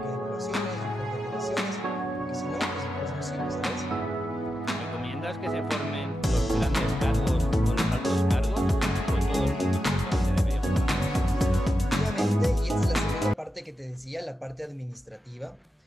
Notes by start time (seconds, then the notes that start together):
Already playing: A2 F#3 A3 F#4 G#4 C#5
0.55 snare, clap
1.32 A3 F#4 G#4 C#5
1.58 snare, clap
1.84 F#2 D3 F#3 B3 D4 F#4 C#5
2.62 snare, clap
3.39 F#3 B3 D4 F#4 C#5
3.65 snare, clap
3.90 G#2 E3 B3 E4 G#4 E5
4.68 snare, clap
5.46 G#2 B3 E4 G#4 E5
5.72 snare, clap
6.24 A1 C#3 A3 B3 C#4 E4 A4 C#5, kick, closed hi-hat, crash, impact, shaker
6.36 closed hi-hat, shaker
6.49 A2 B3 C#4 E4 A4 C#5, closed hi-hat, shaker
6.62 kick, closed hi-hat, shaker
6.75 A1, snare, clap, closed hi-hat, shaker
6.89 closed hi-hat, shaker
7.01 A2 B3 C#4 E4 A4 C#5, kick, closed hi-hat, shaker
7.14 closed hi-hat, shaker
7.27 E2, kick, closed hi-hat, shaker
7.40 closed hi-hat, shaker
7.53 A2, kick, closed hi-hat
7.66 closed hi-hat, shaker
7.78 A1, snare, clap, closed hi-hat, shaker
7.92 closed hi-hat, shaker
8.04 F#2 F#3 A3 C#4 F#4 G#4 C#5, open hi-hat
8.18 closed hi-hat, shaker
8.31 kick, closed hi-hat, shaker
8.44 closed hi-hat, shaker
8.56 F#2 A3 C#4 F#4 G#4 C#5, closed hi-hat, shaker
8.69 kick, closed hi-hat, shaker
8.82 F#1, snare, clap, closed hi-hat, shaker
8.95 closed hi-hat, shaker
9.08 F#2 A3 C#4 F#4 G#4 C#5, kick, closed hi-hat, shaker
9.21 closed hi-hat, shaker
9.34 C#2, closed hi-hat, shaker
9.47 closed hi-hat, shaker
9.60 F#2, closed hi-hat
9.73 closed hi-hat, shaker
9.85 F#1, snare, clap, closed hi-hat, shaker
9.99 closed hi-hat, shaker
10.12 F#2 D3 B3 C#4 D4 F#4 C#5, kick, open hi-hat
10.25 closed hi-hat, shaker
10.38 kick, closed hi-hat, shaker
10.51 closed hi-hat, shaker
10.63 F#2 B3 C#4 D4 F#4 C#5, closed hi-hat, shaker
10.76 kick, closed hi-hat, shaker
10.89 F#1, snare, clap, closed hi-hat, shaker
11.02 closed hi-hat, shaker
11.15 F#2 B3 C#4 D4 F#4 C#5, kick, closed hi-hat, shaker
11.28 closed hi-hat, shaker
11.41 F#2, kick, closed hi-hat, shaker
11.54 closed hi-hat, shaker
11.67 F#2, kick, closed hi-hat
11.80 closed hi-hat, shaker
11.92 F#1, snare, clap, closed hi-hat, shaker
12.06 closed hi-hat, shaker
12.18 G#2 G#3 B3 E4 G#4 B4, open hi-hat
12.31 closed hi-hat, shaker
12.44 kick, closed hi-hat, shaker
12.57 closed hi-hat, shaker
12.70 G#2 B3 E4 G#4, closed hi-hat, shaker
12.83 kick, closed hi-hat, shaker
12.96 G#1, snare, clap, closed hi-hat, shaker
13.09 closed hi-hat, shaker
13.21 G#2 B3 E4 G#4, closed hi-hat, shaker